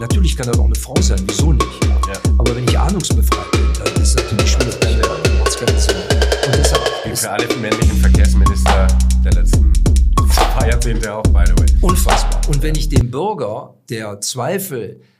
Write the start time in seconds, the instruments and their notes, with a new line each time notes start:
Already playing: 808-style bass F#1
0.10 kick, closed hi-hat
0.32 closed hi-hat
0.43 closed hi-hat
0.53 kick, closed hi-hat
0.75 closed hi-hat
0.96 808-style bass B1, kick, snare, closed hi-hat
1.18 closed hi-hat
1.29 snare, closed hi-hat
1.39 kick, closed hi-hat
1.60 snare, closed hi-hat, high woodblock
1.82 kick, snare, closed hi-hat
2.03 closed hi-hat, high woodblock
2.14 closed hi-hat
2.25 kick, closed hi-hat
2.46 808-style bass E1, snare, closed hi-hat
2.68 kick, snare, closed hi-hat
2.89 closed hi-hat
3.00 closed hi-hat
3.10 kick, closed hi-hat
3.32 snare, closed hi-hat, high woodblock
3.53 kick, snare, closed hi-hat
3.75 closed hi-hat
3.86 snare, closed hi-hat
3.96 kick, closed hi-hat
4.18 snare, closed hi-hat
4.39 808-style bass D#1, kick, snare, closed hi-hat
4.60 snare, closed hi-hat
4.72 closed hi-hat
4.82 kick, snare, closed hi-hat
5.03 snare, closed hi-hat, high woodblock
5.25 kick, snare, closed hi-hat
5.46 snare, closed hi-hat, high woodblock
5.57 closed hi-hat
5.68 kick, snare, closed hi-hat
5.89 snare, closed hi-hat
6.10 808-style bass F#1, kick, snare, closed hi-hat
6.22 snare
6.32 snare, closed hi-hat
6.43 snare, closed hi-hat
6.53 kick, snare, closed hi-hat
6.65 snare
6.75 snare, closed hi-hat, high woodblock
6.86 snare
7.39 snare
7.50 snare
7.72 snare
7.82 808-style bass B1, kick, closed hi-hat, crash
8.03 closed hi-hat
8.15 kick, closed hi-hat
8.25 closed hi-hat
8.46 kick, closed hi-hat, high woodblock
8.68 clap, closed hi-hat
8.89 closed hi-hat
9.00 closed hi-hat
9.10 closed hi-hat
9.32 808-style bass E1, closed hi-hat
9.53 kick, closed hi-hat
9.75 closed hi-hat
9.86 kick, closed hi-hat
9.96 closed hi-hat
10.18 kick, closed hi-hat, high woodblock
10.39 clap, closed hi-hat
10.60 kick, closed hi-hat
10.72 closed hi-hat
10.82 closed hi-hat
11.03 closed hi-hat
11.25 808-style bass D#1, kick, closed hi-hat
11.46 closed hi-hat
11.57 kick, closed hi-hat
11.68 closed hi-hat
11.89 kick, closed hi-hat, high woodblock
12.10 clap, closed hi-hat
12.32 closed hi-hat
12.43 closed hi-hat
12.53 closed hi-hat
12.75 closed hi-hat
12.96 808-style bass F#1, kick, closed hi-hat